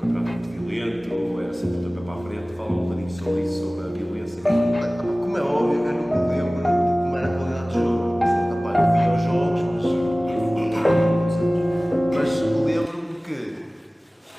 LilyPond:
<<
  \new Staff \with { instrumentName = "Felt piano" } { \time 4/4 \key bes \major \tempo 4 = 57 r1 | d''4. ees''8 f''4. g''8 | f''2 c''2 | }
  \new Staff \with { instrumentName = "Felt piano" } { \clef bass \time 4/4 \key bes \major bes,,8 f8 <d' bes'>8 f,8 f8 f,8 <d' bes'>8 f8 | bes,,8 f8 <bes f'>8 f,8 f8 f,8 <bes f'>8 f8 | a,,8 f8 <c' f'>8 a,8 a,,8 f8 <c' f'>8 a,8 | }
>>